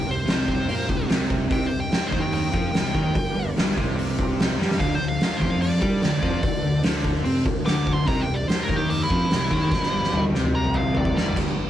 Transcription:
Already playing: C4 G4 A#4 E5
0.06 C2 C3
0.11 C5
0.26 C2 C3, snare, open hi-hat
0.31 C5
0.48 kick
0.68 A#2 A#3, open hi-hat
0.89 C2 C3, kick
1.08 C2 C3, snare, open hi-hat
1.30 kick
1.49 C2 C3 C4 G4 A#4 E5 G5, kick, open hi-hat
1.66 C3 C5
1.72 C2
1.80 G5
1.89 G5, muted overdriven electric guitar stroke, muted fingered electric bass stroke, snare, open hi-hat
2.07 D#3 C5
2.12 D#2, kick
2.21 G5
2.32 G5, open hi-hat
2.52 F2 F3, kick
2.73 C2 C3, snare, open hi-hat
2.94 D#2 D#3, kick
3.11 G2 D#4 F#4 G#4 C5, kick, open hi-hat
3.16 G1
3.27 D4 F4 G4 B4
3.35 G1 G2
3.56 G1 G2, snare, open hi-hat
3.75 C2 C3, kick
3.99 open hi-hat
4.19 kick
4.40 snare, open hi-hat
4.57 G2 G3
4.62 snare
4.71 snare
4.77 D2 D3 D4 A4 C5 F5 F#5, kick, open hi-hat
4.95 D3 C5
5.03 D2
5.08 F5
5.19 muted overdriven electric guitar stroke, muted fingered electric bass stroke, snare, open hi-hat
5.24 F5
5.37 F3 C5
5.41 F2, kick
5.50 F5
5.62 D5, open hi-hat
5.79 G2 G3, kick
6.02 D2 D3, snare, open hi-hat
6.22 F2 F3, kick
6.43 D2 D3, kick, open hi-hat
6.63 D2 D3
6.83 D2 D3, snare, open hi-hat
7.04 kick
7.24 C3 C4, open hi-hat
7.45 D2 D3, kick
7.64 D2 D3 D6, snare, open hi-hat
7.87 kick
7.93 C6
8.06 C2 C3 G4 A#4 C5 E5 A#5, kick, open hi-hat
8.21 G5
8.27 C2 C3
8.34 D5
8.47 C5, muted overdriven electric guitar stroke, muted fingered electric bass stroke, snare, open hi-hat
8.63 A#4
8.68 D#2 D#3, kick
8.76 G4
8.90 D4, open hi-hat
9.03 E4
9.10 F2 F3, kick
9.31 C2 C3, snare, open hi-hat
9.51 D#2 D#3, kick
9.71 G1 G2 F#4 G#4 C5 D#5, kick, snare
9.83 F3 G4 B4 D5, snare
9.92 G1 G2
10.04 snare
10.13 G1 G2, mid tom
10.33 C2 C3, snare
10.44 mid tom
10.55 A#5
10.64 mid tom
10.74 F5, mid tom
10.95 D5, floor tom
11.05 G3 A3, kick
11.12 G3 B3 C4
11.16 G2 D4 E4 D5, snare
11.23 F4 G4, floor tom
11.28 A4 B4
11.34 G1 G2 F4 G4 B4 C5 D5, kick, crash
11.56 G1 G2

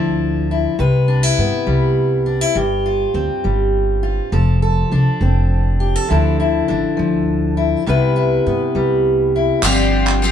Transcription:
Already playing: D2 D3 F3 D4 E4 A4
0.51 E4
0.79 C2 C3 B4
1.08 D4
1.23 E4
1.38 G2 B3
1.67 C2 G3
2.26 D4
2.41 E4
2.55 G1 G2 G4
2.86 F4
3.14 D2 C4
3.44 G1 G3
4.03 F4
4.32 F1 F3 A4
4.62 A4
4.92 C2 D4
5.21 F1 C4
5.80 G4
5.96 A4
6.09 D2 D3 F3 D4 E4 A4
6.40 E4
6.68 A1 D4
6.97 D2 F3
7.57 E4
7.86 C2 C3 G3 B3 E4 B4
8.16 E4
8.46 G2 B3
8.75 C2 G3
9.36 E4
9.62 G1 G2 D3 F3 C4 F4 G4, clap, tambourine
10.07 clap
10.22 F3 C4 F4 G4

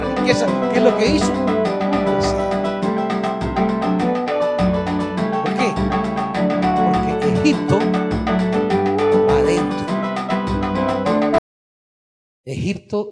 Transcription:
Already playing: D3 G3 B3 D4
0.03 C4 G4 B4 D5, pandeiro, shaker
0.16 G3 B3 D4, pandeiro, tamborim
0.29 D4 G4 B4 D5, pandeiro, shaker
0.46 C3 G3 B3 C4 E4 B4 C5 E5, pandeiro, shaker, surdo
0.62 B3 B4 C5 E5, pandeiro, shaker
0.75 G3 A3 B3 E4, pandeiro, tamborim
0.88 G#3 B4 C5 E5, pandeiro, tamborim, shaker
1.06 G2 G3, pandeiro, shaker, surdo
1.21 G3 B3 E4 B4 C5 E5, pandeiro, tamborim, shaker
1.34 C4 E4 B4 C5 E5, pandeiro, shaker
1.47 G3 A3 D4 E4 B4 C5 E5, pandeiro, tamborim, shaker
1.64 B2 G3 D4 G4 B4 E5, pandeiro, tamborim, shaker, surdo
1.80 G3 D4 E4, pandeiro, tamborim, shaker
1.92 D4 G4 B4 E5, pandeiro, tamborim, surdo
2.05 G3 D4 E4 G4 B4 E5, pandeiro, shaker
2.22 B2 D4 G4 B4 E5, pandeiro, tamborim, shaker, surdo
2.38 G4 B4 E5, pandeiro, shaker
2.51 G3 D4 E4, pandeiro, tamborim, shaker
2.64 G4 B4 E5, pandeiro, shaker
2.81 C3 G3 A3 E4 A4 C5 E5 G5, pandeiro, shaker, surdo
2.97 C5 E5 G5, pandeiro, shaker
3.09 G3 A3 E4, muted cavaquinho stroke, pandeiro, tamborim, shaker
3.23 C5 E5 G5, pandeiro, tamborim, shaker
3.41 C3, pandeiro, shaker, surdo
3.56 G3 A3 E4 C5 E5 G5, pandeiro, tamborim, shaker
3.68 A4 C5 E5 G5, pandeiro
3.81 F#3 A3 D4 C5 E5 G5, pandeiro, tamborim, shaker
3.99 B2 B3 D4 A4 B4 D5, pandeiro, tamborim, shaker, surdo
4.14 muted cavaquinho stroke, pandeiro, tamborim, shaker
4.26 D4 A4 B4 D5, pandeiro, tamborim
4.40 A4 B4 D5, pandeiro, shaker
4.58 F#2 F#3 A3 D4 A4 B4 D5, pandeiro, tamborim, shaker, surdo
4.73 A4 B4 D5, pandeiro, shaker
4.87 F#3 A3 D4, pandeiro, tamborim, shaker
4.99 A4 B4 D5, pandeiro, shaker
5.17 C#3 G3 A3 E4 A4 C#5 G5, pandeiro, shaker, surdo
5.32 A4 C#5 G5, pandeiro, shaker
5.44 G3 A3 E4, muted cavaquinho stroke, pandeiro, tamborim
5.58 A4 C#5 G5, pandeiro, tamborim, shaker
5.76 C#3 G3 A3 E4, pandeiro, shaker, surdo
5.90 G3 A3 E4 A4 C#5 G5, pandeiro, tamborim, shaker
6.03 E4 A4 C#5 G5, pandeiro, shaker
6.16 A4 C#5 G5, pandeiro, tamborim, shaker
6.34 D3 F#3 A3 D4 E4 A4 D5 F#5, pandeiro, tamborim, shaker, surdo
6.49 F#3 A3 E4, muted cavaquinho stroke, pandeiro, tamborim, shaker
6.62 E4 F#4 A4 D5 F#5, pandeiro, tamborim, shaker, surdo
6.76 F#3 A3 E4 A4 D5 F#5, pandeiro, shaker
6.93 A2 E4 A4 D5 F#5, pandeiro, tamborim, shaker, surdo
7.09 A4 D5 F#5, pandeiro, shaker
7.22 F#3 A3 E4, pandeiro, tamborim, shaker
7.35 A4 D5 F#5, pandeiro, shaker
7.52 D3 E4 A4 D5 F#5, pandeiro, shaker, surdo
7.68 A4 D5 F#5, pandeiro, shaker
7.80 F#3 A3 E4, muted cavaquinho stroke, pandeiro, tamborim, shaker
7.94 A4 D5 F#5, pandeiro, tamborim, shaker
8.11 A2, pandeiro, shaker, surdo
8.27 F#3 A3 E4 A4 D5 F#5, pandeiro, tamborim, shaker
8.39 E4 A4 D5 F#5, pandeiro, shaker
8.52 G3 B3 D4 A4 D5 F#5, pandeiro, tamborim, shaker
8.70 G2 D4 G4 B4 D5, pandeiro, tamborim, shaker, surdo
8.86 muted cavaquinho stroke, pandeiro, tamborim, shaker
8.98 D4 G4 A4 B4 D5, pandeiro, tamborim, shaker
9.12 G3 B3 D4 G4 B4 D5, pandeiro, shaker
9.28 D3 D4 G4 B4 D5, pandeiro, tamborim, shaker, surdo
9.44 G4 B4 D5, pandeiro, shaker
9.57 G3 B3 D4, pandeiro, tamborim, shaker
9.70 G4 B4 D5, pandeiro, shaker
9.87 C3 G3 B3 E4 B4 C5 E5, pandeiro, shaker, surdo
10.02 B4 C5 E5, pandeiro, shaker
10.15 muted cavaquinho stroke, pandeiro, tamborim, shaker
10.29 G3 B3 E4 B4 C5 E5, pandeiro, tamborim, shaker
10.47 G2, pandeiro, shaker, surdo
10.61 B4 C5 E5, pandeiro, tamborim, shaker
10.74 G3 B3 C4 E4 B4 C5 E5, pandeiro
10.87 B4 C5 E5, pandeiro, tamborim, shaker
11.04 D3 A3 C4 D4 F#4 C5 D5 F#5, pandeiro, tamborim, shaker, surdo
11.20 muted cavaquinho stroke, pandeiro, tamborim, shaker
11.32 A3 C4 D4 E4 F#4 C5 D5 F#5, pandeiro, tamborim, shaker, surdo

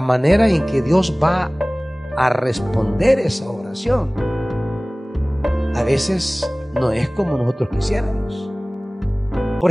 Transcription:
0.27 D3 A3 E4 F4
0.31 D2 C5
0.60 D5
1.27 C5
1.61 C5
2.12 D5
2.54 G1 G2 G3 A#3 F4
2.59 G4
2.66 A4
3.86 G1
4.15 A1 A2 A3 C4 G4
4.20 B4
4.50 A1
5.15 C#2
5.43 D3 A3 E4 F4 C5
5.47 D2 C5
5.79 D5
6.42 C5
6.76 C5
7.27 D5
7.70 G1 G2 G3 A#3 F4
7.75 G4
7.82 A4
9.02 G1
9.32 A1 A2 A3 C4 G4
9.37 B4

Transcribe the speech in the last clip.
manera en que Dios va a responder esa oración. A veces no es como nosotros quisiéramos. Por